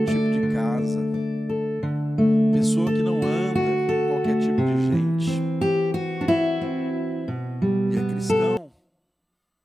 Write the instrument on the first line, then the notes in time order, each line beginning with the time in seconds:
steel-string acoustic guitar
Already playing: D3 A4
0.07 A3 D5
0.43 D3
0.78 A4
1.14 D5
1.49 A4
1.83 D3
2.18 A3
2.53 A4
2.87 A4
3.22 F#4
3.55 F#4
3.89 A4
4.25 A3
4.58 C3
4.92 E3
5.27 C4
5.61 G4
5.94 F#4
6.21 D4
6.28 E4
6.61 C4
7.28 B2
7.62 G3
7.97 B3
8.30 A4